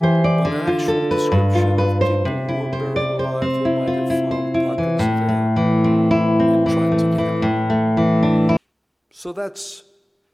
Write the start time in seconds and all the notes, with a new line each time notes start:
Already playing: E3 G4
0.03 C5
0.24 D5
0.45 D3
0.67 F4
0.88 A4
1.11 B4
1.32 G2
1.55 F4
1.78 B4
2.01 C5
2.25 C3
2.49 E4
2.73 C5
2.96 D5
3.19 C5
3.42 C4
3.65 E4
3.87 F4
4.10 E4
4.31 C5
4.54 E4
4.78 E3
4.99 A2
5.29 A3
5.56 E3
5.84 C4
6.11 E4
6.40 C4
6.66 E3
6.92 A3
7.18 E3
7.42 A2
7.70 A3
7.97 E3
8.23 D4
8.49 E4